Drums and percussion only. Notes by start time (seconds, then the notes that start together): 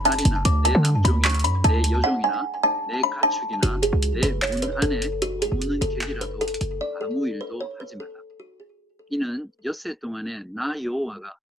0.05 closed hi-hat
0.12 closed hi-hat
0.19 closed hi-hat
0.25 closed hi-hat
0.45 closed hi-hat
0.65 closed hi-hat
0.85 closed hi-hat
1.05 closed hi-hat
1.25 clap, closed hi-hat
1.29 closed hi-hat
1.34 closed hi-hat
1.39 closed hi-hat
1.45 closed hi-hat
1.64 closed hi-hat
1.84 closed hi-hat
3.63 closed hi-hat
3.83 closed hi-hat
4.03 closed hi-hat
4.23 closed hi-hat
4.42 clap, closed hi-hat
4.47 closed hi-hat
4.52 closed hi-hat
4.57 closed hi-hat
4.62 closed hi-hat
4.82 closed hi-hat
5.02 closed hi-hat
5.22 closed hi-hat
5.42 closed hi-hat
5.62 closed hi-hat
5.82 closed hi-hat
6.01 clap, closed hi-hat
6.21 closed hi-hat
6.41 closed hi-hat
6.48 closed hi-hat
6.54 closed hi-hat
6.61 closed hi-hat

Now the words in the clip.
딸이나 내 남종이나 내 여종이나 내 가축이나 내문 안에 머무는 객이라도 아무 일도 하지 말라. 이는 엿새 동안에 나 여호와가